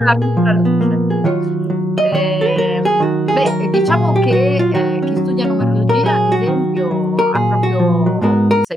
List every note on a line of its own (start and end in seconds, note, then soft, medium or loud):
0.00 1.24 A#2 medium
0.00 0.80 A#3 medium
0.00 0.64 B3 soft
0.00 0.20 G#4 soft
0.00 1.26 D5 medium
0.22 1.09 G#4 soft
0.37 1.24 F3 medium
0.65 1.25 B3 soft
0.81 1.24 A#3 medium
1.10 1.24 G#4 soft
1.24 2.12 D#3 medium
1.24 1.69 F#3 soft
1.24 3.03 F4 soft
1.24 1.97 C#5 soft
1.70 2.55 F#3 medium
1.98 2.13 D#5 medium
2.12 3.00 D#3 medium
2.12 2.42 C#5 medium
2.41 2.57 B4 medium
2.56 3.43 F#3 medium
2.56 2.86 A#4 medium
2.85 3.01 G#4 medium
3.00 4.74 D#3 medium
3.00 3.29 F#4 medium
3.28 3.46 G#4 medium
3.44 4.30 F#3 medium
3.44 3.73 A#4 medium
3.74 3.88 G4 medium
3.88 4.72 A#2 medium
3.88 4.16 G#4 medium
4.16 4.31 G4 medium
4.30 5.16 F#3 medium
4.30 4.59 F#4 medium
4.59 4.74 F4 medium
4.74 6.46 D#3 medium
4.74 5.60 F#4 medium
5.02 5.44 C#4 soft
5.17 6.03 F#3 medium
5.44 6.45 C#4 soft
5.60 6.46 A#2 medium
5.89 6.04 A#4 medium
6.03 6.91 F#3 medium
6.03 6.33 G#4 medium
6.32 6.75 F#4 medium
6.47 7.78 D#3 medium
6.77 7.63 F#4 soft
6.91 8.06 F#3 medium
7.19 7.34 A#4 loud
7.34 8.21 A#2 medium
7.34 7.63 G#4 medium
7.63 8.07 F#4 medium
7.79 8.07 F3 medium
8.06 8.22 F#3 medium
8.21 8.65 G#2 medium
8.21 8.65 G#3 soft
8.21 8.65 B3 soft
8.21 8.65 F#4 soft
8.21 8.50 A#4 soft
8.51 8.65 A#4 loud